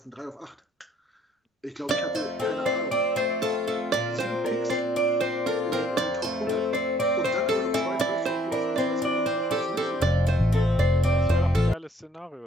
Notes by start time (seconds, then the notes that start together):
1.89 F2 D5
2.15 A3 C5
2.40 C4 A4
2.65 A3 C5 D5
2.91 C4 D5
3.16 A3 C5
3.42 F4 A4
3.67 A3 A4
3.92 A#2 D5
4.18 C4 C5
4.45 D4 A#4
4.70 C4 C5 D5
4.96 D4 D5
5.20 C4 C5
5.46 F4 A4 A#4
5.72 C4 A#4
5.97 F2 D5
6.22 A3 C5
6.47 C4 A4
6.73 A3 C5 D5
6.99 C4 D5
7.24 A3 C5
7.49 A4
7.74 E3 A4
7.99 E3 D5
8.25 C4 C5
8.52 D4 A#4
8.76 C4 C5 D5
9.02 D4 D5
9.26 C4 C5
9.51 G4 A4
9.77 C4 A4
10.02 F1 F2 D5
10.27 A3 C5
10.39 A1
10.52 C4 A4
10.78 F1 A3 C5 D5
11.03 C4 D5
11.29 F1 A3 C5
11.55 A1 F4 A4